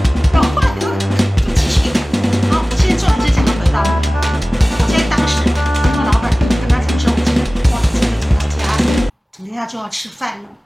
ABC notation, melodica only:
X:1
M:4/4
L:1/16
Q:1/4=158
K:Am
V:1 name="Melodica"
z16 | z16 | A A z4 z E2 z2 D2 z3 | z D D z3 D2 z2 D6 |
z16 | z16 |]